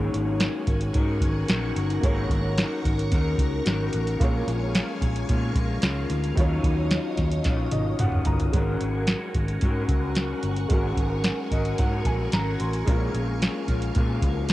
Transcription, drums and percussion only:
0.14 closed hi-hat
0.40 snare, closed hi-hat
0.67 kick, closed hi-hat
0.81 closed hi-hat
0.94 kick, closed hi-hat
1.21 kick, closed hi-hat
1.48 snare, closed hi-hat
1.76 closed hi-hat
1.90 closed hi-hat
2.03 kick, closed hi-hat
2.30 kick, closed hi-hat
2.58 snare, closed hi-hat
2.85 kick, closed hi-hat
2.99 closed hi-hat
3.12 kick, closed hi-hat
3.38 kick, closed hi-hat
3.66 snare, closed hi-hat
3.93 closed hi-hat
4.07 closed hi-hat
4.20 kick, closed hi-hat
4.48 closed hi-hat
4.75 snare, closed hi-hat
5.02 kick, closed hi-hat
5.16 closed hi-hat
5.29 kick, closed hi-hat
5.55 kick, closed hi-hat
5.82 snare, closed hi-hat
6.10 closed hi-hat
6.24 closed hi-hat
6.37 kick, closed hi-hat
6.63 kick, closed hi-hat
6.91 snare, closed hi-hat
7.17 kick, snare, closed hi-hat
7.31 closed hi-hat
7.44 kick, snare, closed hi-hat
7.71 closed hi-hat, high tom
7.99 closed hi-hat, mid tom
8.12 mid tom
8.25 closed hi-hat, floor tom
8.40 closed hi-hat, floor tom
8.53 kick, closed hi-hat
8.81 closed hi-hat
9.07 snare, closed hi-hat
9.35 kick, closed hi-hat
9.48 closed hi-hat
9.61 kick, closed hi-hat
9.88 kick, closed hi-hat
10.15 snare, closed hi-hat
10.43 closed hi-hat
10.56 closed hi-hat
10.70 kick, closed hi-hat
10.97 kick, closed hi-hat
11.24 snare, closed hi-hat
11.51 kick, closed hi-hat
11.65 closed hi-hat
11.78 kick, closed hi-hat
12.05 kick, closed hi-hat
12.32 snare, closed hi-hat
12.60 closed hi-hat
12.73 closed hi-hat
12.87 kick, closed hi-hat
13.15 closed hi-hat
13.42 snare, closed hi-hat
13.68 kick, closed hi-hat
13.82 closed hi-hat
13.95 kick, closed hi-hat
14.22 kick, closed hi-hat
14.49 closed hi-hat

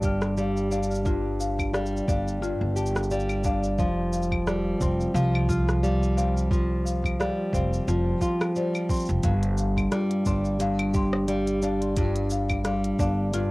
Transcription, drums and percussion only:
0.03 kick, shaker
0.22 cross-stick, shaker
0.37 shaker
0.57 shaker
0.72 shaker
0.83 shaker
0.91 shaker
0.95 shaker
1.06 kick, shaker
1.40 shaker
1.59 kick, claves, shaker
1.74 cross-stick, shaker
1.86 shaker
1.97 shaker
2.08 kick, shaker
2.28 shaker
2.43 shaker
2.77 shaker
2.86 shaker
2.96 cross-stick, shaker
3.03 shaker
3.11 shaker
3.20 shaker
3.29 claves, shaker
3.44 kick, shaker
3.64 shaker
3.79 kick, shaker
4.13 shaker
4.23 shaker
4.32 kick, claves
4.47 cross-stick, shaker
4.81 kick, shaker
5.01 shaker
5.16 shaker
5.35 claves
5.49 kick, shaker
5.69 cross-stick, shaker
5.84 shaker
6.03 shaker
6.18 shaker
6.37 shaker
6.51 kick, shaker
6.87 shaker
7.04 kick, claves, shaker
7.21 cross-stick, shaker
7.53 kick, shaker
7.73 shaker
7.88 shaker
8.21 kick, shaker
8.41 cross-stick, claves, shaker
8.56 shaker
8.75 claves, shaker
8.89 kick, shaker
8.93 shaker
8.96 shaker
8.99 shaker
9.02 shaker
9.05 shaker
9.09 shaker
9.23 kick, closed hi-hat, shaker
9.43 closed hi-hat
9.58 shaker
9.77 kick, claves, shaker
9.92 cross-stick, closed hi-hat, shaker
10.11 closed hi-hat
10.26 kick, shaker
10.45 shaker
10.60 closed hi-hat, shaker
10.79 closed hi-hat, claves
10.94 kick, shaker
11.13 cross-stick
11.28 closed hi-hat, shaker
11.47 closed hi-hat, shaker
11.63 shaker
11.82 closed hi-hat
11.97 kick, closed hi-hat, shaker
12.16 closed hi-hat
12.30 shaker
12.50 kick, claves, shaker
12.65 cross-stick, closed hi-hat, shaker
12.84 closed hi-hat
12.99 kick, shaker
13.34 closed hi-hat, shaker

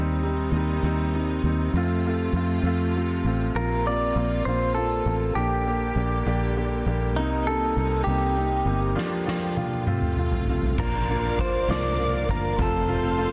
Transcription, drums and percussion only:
8.98 snare
9.28 snare
9.57 high tom
9.86 mid tom
10.01 mid tom
10.16 mid tom
10.32 floor tom
10.47 floor tom
10.63 floor tom
10.78 kick, crash
11.09 ride
11.39 kick, ride
11.70 snare, ride
11.99 ride
12.29 kick, ride
12.59 kick, ride
12.89 ride
13.19 ride

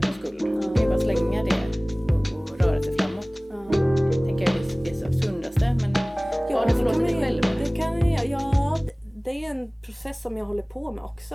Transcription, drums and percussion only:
0.02 finger snap, snare, closed hi-hat, shaker
0.25 shaker
0.39 shaker
0.61 shaker
0.76 kick, closed hi-hat, shaker
1.00 shaker
1.16 shaker
1.50 finger snap, snare, closed hi-hat, shaker
1.72 shaker
1.88 shaker
2.09 kick
2.25 closed hi-hat, shaker
2.46 shaker
2.60 kick, shaker
2.82 shaker
2.98 finger snap, snare, closed hi-hat, shaker
3.21 shaker
3.35 shaker
3.73 closed hi-hat, shaker
3.96 shaker
4.12 shaker
4.46 finger snap, snare, closed hi-hat, shaker
4.69 shaker
4.85 shaker
5.22 closed hi-hat, shaker
5.43 shaker
5.57 kick, shaker
5.79 shaker
5.95 finger snap, snare, closed hi-hat, shaker
6.18 shaker
6.32 shaker
6.68 kick, closed hi-hat, shaker
6.93 shaker
7.08 shaker
7.43 finger snap, snare, closed hi-hat, shaker
7.65 shaker
7.81 shaker
8.01 kick
8.17 closed hi-hat, shaker
8.39 shaker
8.53 kick, shaker
8.75 shaker

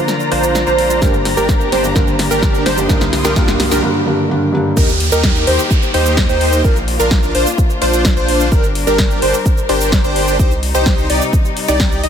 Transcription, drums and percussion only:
0.08 snare, shaker
0.20 shaker
0.32 open hi-hat
0.43 shaker
0.55 snare, shaker
0.67 shaker
0.78 open hi-hat
0.90 shaker
1.02 kick, snare, shaker
1.14 shaker
1.25 snare, open hi-hat
1.37 shaker
1.49 kick, snare, shaker
1.61 shaker
1.72 snare, open hi-hat
1.84 shaker
1.96 kick, snare, shaker
2.07 shaker
2.19 snare, open hi-hat
2.31 shaker
2.43 kick, snare, shaker
2.54 shaker
2.66 snare, open hi-hat
2.78 shaker
2.89 kick, snare, shaker
3.01 snare, shaker
3.13 snare, open hi-hat
3.25 snare, shaker
3.36 kick, snare, shaker
3.48 snare, shaker
3.60 snare, open hi-hat
3.71 snare, shaker
4.77 kick, crash, shaker
4.89 shaker
5.00 open hi-hat
5.12 shaker
5.23 kick, snare, shaker
5.36 shaker
5.47 open hi-hat
5.59 shaker
5.71 kick, shaker
5.82 shaker
5.94 open hi-hat
6.06 shaker
6.17 kick, snare, shaker
6.29 shaker
6.41 open hi-hat
6.53 shaker
6.64 kick, shaker
6.76 shaker
6.88 open hi-hat
7.00 shaker
7.11 kick, snare, shaker
7.23 shaker
7.35 open hi-hat
7.47 shaker
7.58 kick, shaker
7.70 shaker
7.82 open hi-hat
7.93 shaker
8.05 kick, snare, shaker
8.17 shaker
8.28 open hi-hat
8.40 shaker
8.52 kick, shaker
8.64 shaker
8.75 open hi-hat
8.87 shaker
8.98 kick, snare, shaker
9.11 shaker
9.22 open hi-hat
9.34 shaker
9.46 kick, shaker
9.57 shaker
9.69 open hi-hat
9.81 shaker
9.92 kick, snare, shaker
10.04 shaker
10.16 open hi-hat
10.28 shaker
10.39 kick, shaker
10.51 shaker
10.63 open hi-hat
10.75 shaker
10.86 kick, snare, shaker
10.98 shaker
11.10 open hi-hat
11.22 shaker
11.33 kick, shaker
11.45 shaker
11.57 open hi-hat
11.68 shaker
11.80 kick, snare, shaker
11.92 shaker
12.03 open hi-hat

